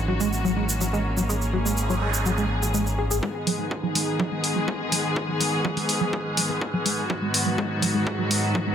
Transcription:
Already playing: analog synth bass G#1, synth drone G#2, string section E3 A#3 C#4 F#4
0.08 synth arpeggio sound F#3
0.21 synth arpeggio sound G#3, shaker
0.33 shaker
0.45 synth arpeggio sound F#3, shaker
0.57 synth arpeggio sound G#3
0.69 shaker
0.81 synth arpeggio sound F#3, shaker
0.93 synth arpeggio sound G#3, shaker
1.17 synth arpeggio sound F#3, shaker
1.29 synth arpeggio sound G#3, string section G#4, noise sweep, shaker
1.42 shaker
1.53 synth arpeggio sound F#3
1.66 synth arpeggio sound G#3, shaker
1.77 shaker
1.90 synth arpeggio sound F#3, shaker
2.02 synth arpeggio sound G#3
2.14 shaker
2.26 synth arpeggio sound F#3, shaker
2.38 synth arpeggio sound G#3, shaker
2.62 synth arpeggio sound G#4, shaker
2.74 synth arpeggio sound G#3, shaker
2.87 shaker
2.99 synth arpeggio sound G#4
3.11 synth arpeggio sound G#4, shaker
3.23 synth drone G#2, string section D#3 G#3 B3 G#4, synth arpeggio sound G#3, kick
3.47 synth arpeggio sound F#3, open hi-hat
3.59 synth arpeggio sound G#3
3.71 kick
3.83 synth arpeggio sound F#3
3.95 synth arpeggio sound G#3, open hi-hat
4.20 synth arpeggio sound F#3, kick
4.32 synth arpeggio sound G#3
4.44 open hi-hat
4.56 synth arpeggio sound F#3
4.68 synth arpeggio sound G#3, kick
4.92 synth arpeggio sound F#3, open hi-hat
5.04 synth arpeggio sound G#3
5.16 kick
5.29 synth arpeggio sound F#3
5.40 synth arpeggio sound G#3, open hi-hat
5.65 synth arpeggio sound F#3, kick
5.77 synth arpeggio sound G#3, open hi-hat
5.89 open hi-hat
6.01 synth arpeggio sound F#3
6.13 synth arpeggio sound G#3, kick
6.37 synth arpeggio sound F#3, open hi-hat
6.49 synth arpeggio sound G#3
6.61 kick
6.74 synth arpeggio sound F#3
6.86 synth arpeggio sound G#3, open hi-hat
7.10 string section G#2 D#3 F#3 F#4, synth arpeggio sound F#3, kick
7.22 synth arpeggio sound G#3
7.34 open hi-hat
7.46 synth arpeggio sound F#3
7.58 synth arpeggio sound G#3, kick
7.82 synth arpeggio sound F#3, open hi-hat
7.95 synth arpeggio sound G#3
8.07 kick
8.19 synth arpeggio sound F#3
8.31 synth arpeggio sound G#3, open hi-hat
8.55 synth arpeggio sound F#3, kick
8.67 synth arpeggio sound G#3

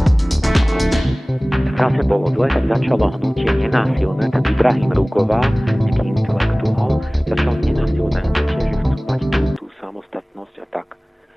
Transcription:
Already playing: tine electric piano F3 C4 D4 E4 A4
0.06 analog synth bass D2, kick, tambourine, maracas
0.19 analog synth bass D1, tine electric piano F3 C4 D4 E4 A4, closed hi-hat, tambourine, maracas
0.31 analog synth bass D1, open hi-hat, tambourine
0.43 analog synth bass D1, tine electric piano F3 C4 D4 E4 A4, horn section A3, closed hi-hat, tambourine, maracas
0.55 analog synth bass D2, kick, snare, clap, tambourine, maracas
0.67 tine electric piano F3 C4 D4 E4 A4, closed hi-hat, tambourine, maracas
0.80 analog synth bass D1, open hi-hat, tambourine
0.92 analog synth bass D1, snare, closed hi-hat, tambourine, maracas
1.03 analog synth bass C2, tine electric piano D3 G3 B3 C4 E4, string section E4 D5 B5, tambourine
1.17 tambourine
1.29 analog synth bass C3, tambourine
1.40 analog synth bass C2, tine electric piano D3 G3 B3 C4 G4, tambourine
1.53 analog synth bass C2, clap, tambourine
1.66 tambourine
1.77 analog synth bass C3, tine electric piano D3 G3 B3 C4 E4, clap, tambourine
1.90 analog synth bass C3, tambourine
2.02 analog synth bass C2, tambourine
2.14 tine electric piano D3 G3 B3 C4 E4
2.26 analog synth bass C3, tambourine
2.38 analog synth bass C3, tine electric piano D3 G3 B3 C4 E4, tambourine
2.50 analog synth bass C2, horn section E4, clap, tambourine
2.63 tine electric piano D3 G3 B3 C4 E4
2.74 analog synth bass C3, horn section A4, tambourine
2.87 analog synth bass C3, tambourine
2.99 analog synth bass C2, tine electric piano D3 G3 B3 C4 E4, string section E5, tambourine
3.12 analog synth bass C3, tambourine
3.23 analog synth bass C3, horn section G4, tambourine
3.36 analog synth bass C2, tine electric piano D3 G3 B3 C4 G4, horn section G4, tambourine
3.48 analog synth bass C2, clap, tambourine
3.61 tambourine
3.72 analog synth bass C3, tine electric piano D3 G3 B3 C4 E4, tambourine
3.85 analog synth bass C3, tambourine
3.97 analog synth bass C2, tambourine
4.09 analog synth bass C3, tine electric piano D3 G3 B3 C4 E4
4.21 analog synth bass C3, tambourine
4.33 analog synth bass C3, tine electric piano D3 G3 B3 C4 E4, tambourine
4.45 analog synth bass C2, clap, tambourine
4.57 tine electric piano D3 G3 B3 C4 E4, clap
4.70 analog synth bass C3, tambourine
4.82 analog synth bass C3, tambourine
4.93 analog synth bass A1, tine electric piano C3 G3 A3 B3 E4, string section B4 G5, tambourine
5.07 tambourine
5.18 analog synth bass A2, tambourine
5.31 analog synth bass A1, tine electric piano C3 G3 A3 B3 G4, tambourine
5.43 analog synth bass A1, clap, tambourine
5.56 tambourine
5.67 analog synth bass A2, tine electric piano C3 G3 A3 B3 E4, clap, tambourine
5.80 analog synth bass A2, tambourine
5.92 analog synth bass A1, tambourine
6.04 tine electric piano C3 G3 A3 B3 E4
6.16 analog synth bass A2, tambourine
6.28 analog synth bass A2, tine electric piano C3 G3 A3 B3 E4, tambourine
6.40 analog synth bass A1, horn section E4, clap, tambourine
6.53 tine electric piano C3 G3 A3 B3 E4
6.65 analog synth bass A2, tambourine
6.77 analog synth bass A2, tambourine
6.89 analog synth bass D2, tine electric piano D3 F3 A3 C4 E4, string section F3 E5, horn section C4, tambourine
7.02 analog synth bass D1, tambourine
7.14 analog synth bass D1, tambourine
7.26 analog synth bass D2, tine electric piano D3 F3 A3 C4 F4, tambourine
7.38 analog synth bass D2, clap, tambourine
7.51 tambourine
7.62 analog synth bass D1, tine electric piano D3 F3 A3 C4 E4, tambourine
7.75 analog synth bass D1, tambourine
7.87 analog synth bass D2, tambourine
7.99 analog synth bass D1, tine electric piano D3 F3 A3 C4 E4
8.11 analog synth bass D1, tambourine
8.24 analog synth bass D1, tine electric piano D3 F3 A3 C4 E4, horn section A3, tambourine
8.36 analog synth bass D2, clap, tambourine
8.48 tine electric piano D3 F3 A3 C4 E4, clap, tambourine
8.60 analog synth bass D1, tambourine
8.73 analog synth bass D1, tambourine
8.84 analog synth bass C2, tine electric piano D3 G3 B3 C4 E4, string section D4 B4, tambourine
8.97 tambourine
9.09 analog synth bass C3, tambourine
9.21 analog synth bass C2, tine electric piano D3 G3 B3 C4 G4, tambourine
9.33 analog synth bass C2, clap, tambourine
9.46 tambourine

